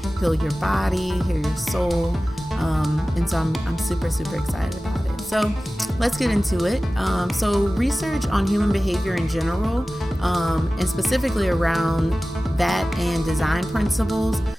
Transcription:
Already playing: E4 A4 A5
0.03 A1 G3, closed hi-hat, tambourine, low conga
0.16 A1, tambourine, high woodblock
0.27 kick, tambourine
0.40 A3, tambourine, high woodblock
0.50 closed hi-hat, high tom, tambourine, high woodblock
0.63 A1 A3, tambourine
0.74 A1, kick, high tom, tambourine, high woodblock
0.87 A2 E3, tambourine
0.97 closed hi-hat, tambourine, high woodblock
1.10 A1 G3, tambourine
1.21 kick, tambourine, high woodblock
1.34 tambourine
1.44 A1 A3, closed hi-hat, tambourine, low conga
1.56 A2, tambourine, high woodblock
1.67 A3, finger snap, kick, tambourine
1.80 tambourine, high woodblock
1.90 A1 E3, closed hi-hat, tambourine
2.04 A1, tambourine, high woodblock
2.14 G3, kick, tambourine
2.27 high woodblock
2.38 closed hi-hat, high tom, tambourine
2.50 A1 A3, tambourine
2.61 A1, kick, high tom, tambourine, high woodblock
2.74 A2 A3, tambourine
2.84 closed hi-hat, high tom, tambourine, high woodblock
2.97 A1 E3, tambourine
3.08 kick, tambourine, high woodblock
3.21 G3
3.31 A1, closed hi-hat, tambourine, low conga, high woodblock
3.44 A2, tambourine
3.55 A3, finger snap, kick, tambourine
3.67 tambourine, high woodblock
3.78 A1 A3, closed hi-hat, tambourine, low conga
3.91 A1, tambourine, high woodblock
4.01 E3, kick, tambourine
4.15 tambourine, high woodblock
4.25 G3, closed hi-hat, high tom, tambourine
4.38 A1, tambourine, high woodblock
4.49 A1, kick, high tom, tambourine, high woodblock
4.61 A2 A3, tambourine
4.72 closed hi-hat, tambourine, high woodblock
4.85 A1 A3, tambourine
4.96 kick, tambourine, high woodblock
5.08 E3, tambourine
5.19 closed hi-hat, tambourine, low conga, high woodblock
5.32 A3, tambourine, high woodblock
5.42 finger snap, kick, tambourine, high woodblock
5.55 C4, tambourine
5.66 A2, closed hi-hat, tambourine
5.79 A3, tambourine, high woodblock
5.89 kick, tambourine, high woodblock
6.02 A3
6.13 closed hi-hat, high tom, tambourine, high woodblock
6.26 A1 E3, tambourine, high woodblock
6.36 A1, kick, high tom, tambourine, high woodblock
6.41 D6
6.49 A2 A3, tambourine
6.60 closed hi-hat, high tom, tambourine, high woodblock
6.73 A1, tambourine
6.83 A3, kick, tambourine
6.96 high woodblock
7.07 A1 A3, closed hi-hat, tambourine, low conga, high woodblock
7.19 A2, tambourine, high woodblock
7.30 E3, finger snap, kick, tambourine
7.42 tambourine, high woodblock
7.53 A1 A3, closed hi-hat, tambourine, low conga
7.66 A1, tambourine, high woodblock
7.77 kick, tambourine
7.90 A3, tambourine, high woodblock
8.00 closed hi-hat, high tom, tambourine, high woodblock
8.13 A1 A3, tambourine
8.24 A1, kick, high tom, tambourine, high woodblock
8.37 A2 E3, tambourine
8.47 closed hi-hat, tambourine, high woodblock
8.60 A1 A3, tambourine
8.71 kick, tambourine, high woodblock
8.83 tambourine
8.94 A1 A3, closed hi-hat, tambourine, low conga
9.07 A2, tambourine, high woodblock
9.17 A3, finger snap, kick, tambourine
9.30 tambourine, high woodblock
9.41 A1 E3, closed hi-hat, tambourine
9.54 A1, tambourine, high woodblock
9.64 A3, kick, tambourine
9.77 high woodblock
9.88 closed hi-hat, high tom, tambourine
10.01 A1 A3, tambourine
10.11 A1, kick, high tom, tambourine, high woodblock
10.23 A2 A3, tambourine
10.35 closed hi-hat, high tom, tambourine, high woodblock
10.47 A1 E3, tambourine
10.58 kick, tambourine, high woodblock
10.71 A3
10.81 A1, closed hi-hat, tambourine, low conga, high woodblock
10.94 A2, tambourine
11.05 A3, finger snap, kick, tambourine
11.18 tambourine, high woodblock
11.28 A1 A3, closed hi-hat, tambourine, low conga
11.41 A1, tambourine, high woodblock
11.52 E3, kick, tambourine
11.65 tambourine, high woodblock
11.75 A3, closed hi-hat, high tom, tambourine
11.88 A1, kick, tambourine, high woodblock
11.99 A1, kick, high tom, tambourine, high woodblock
12.12 A2 A3, tambourine
12.22 closed hi-hat, high tom, tambourine, high woodblock
12.35 A1 A3
12.45 kick, tambourine, high woodblock
12.58 E3, tambourine
12.68 A3, closed hi-hat, high tom, tambourine, low conga, high woodblock
12.82 A1 E4, tambourine, high woodblock
12.92 A3, finger snap, kick, tambourine, high woodblock
13.05 B3, tambourine
13.15 E1, closed hi-hat, tambourine
13.29 A1 A3, tambourine, high woodblock
13.39 A3, kick, tambourine, high woodblock
13.52 A3
13.63 closed hi-hat, high tom, tambourine, high woodblock
13.76 A1 E3, tambourine, high woodblock
13.85 A1, kick, high tom, tambourine, high woodblock
13.91 A5
13.98 A2 A3, tambourine
14.09 closed hi-hat, high tom, tambourine, high woodblock
14.22 A1, tambourine
14.33 A3, kick, tambourine
14.46 A3, high woodblock

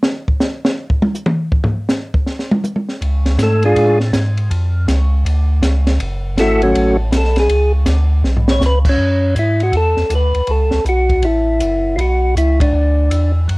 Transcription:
0.03 snare
0.28 kick
0.40 snare, hi-hat pedal
0.65 snare
0.90 kick
1.02 high tom
1.15 hi-hat pedal
1.26 mid tom
1.52 kick
1.64 floor tom
1.89 snare, hi-hat pedal
2.14 kick
2.26 snare
2.39 snare
2.51 high tom
2.64 hi-hat pedal, high tom
2.76 high tom
2.89 snare
3.01 C#2, kick, ride
3.26 snare, ride
3.38 G#2, kick, snare, hi-hat pedal, ride
3.43 A3 A4
3.63 G#3 D4 F4 G#4, ride
3.76 A2, kick, ride
4.00 snare
4.13 G#2, kick, snare, hi-hat pedal, ride
4.37 ride
4.50 F2, kick, ride
4.87 C#2, kick, snare, hi-hat pedal, ride
5.25 D2, kick, ride
5.62 C#2, kick, snare, hi-hat pedal, ride
5.87 snare, ride
5.99 F#1, kick, ride
6.37 G#1 E4 F#4 A4, kick, snare, hi-hat pedal, ride
6.41 A3
6.62 F#3 A3 C#4 F#4, ride
6.74 A1, kick, ride
7.11 B1, kick, snare, hi-hat pedal, ride
7.17 A4
7.24 snare
7.36 G#4, snare, ride
7.48 C#2, kick, ride
7.86 D2, kick, snare, hi-hat pedal, ride
8.23 B1, snare
8.37 floor tom
8.48 C#5, snare
8.60 C#2, snare, hi-hat pedal
8.66 B4
8.85 kick, crash
8.89 C#4
8.98 F#2, kick
9.35 G#2 E4, kick, hi-hat pedal, ride
9.60 F#4, ride
9.72 E2, kick, ride
9.77 A4
9.97 E2, snare
10.10 D2, kick, hi-hat pedal, ride
10.15 B4
10.34 D2, ride
10.47 C#2 A4, kick, ride
10.71 C#2, snare
10.85 B1, kick, hi-hat pedal, ride
10.89 F#4
11.09 kick, ride
11.22 A1 E4, kick, ride
11.60 F#1, kick, hi-hat pedal, ride
11.96 B1 F4, kick, ride
12.01 F#4
12.36 C#2 E4, kick, hi-hat pedal, ride
12.60 D4, kick, ride
12.73 D2
13.10 E2, kick, hi-hat pedal, ride
13.48 F#2, kick, ride

